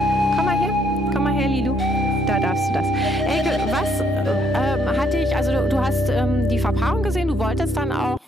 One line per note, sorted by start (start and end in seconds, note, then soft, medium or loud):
0.00 8.17 C2 medium
0.00 8.17 G2 medium
0.00 1.53 G#5 medium
1.79 3.05 G5 medium
3.04 3.12 D#5 medium
3.11 3.20 G5 medium
3.19 3.30 D#5 medium
3.28 3.38 G5 medium
3.36 3.45 D#5 medium
3.44 3.53 G5 medium
3.51 3.60 D#5 medium
3.58 3.68 G5 medium
3.67 3.76 D#5 medium
3.74 3.84 G5 medium
3.82 4.24 D#5 medium
4.24 6.53 D5 medium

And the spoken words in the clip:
Komm mal hier. Komm mal her, Lilu da darfst du das. Elke, was ähm, hatte ich, also du, du hast ähm, die Verpaarung gesehen, du wolltest dann auch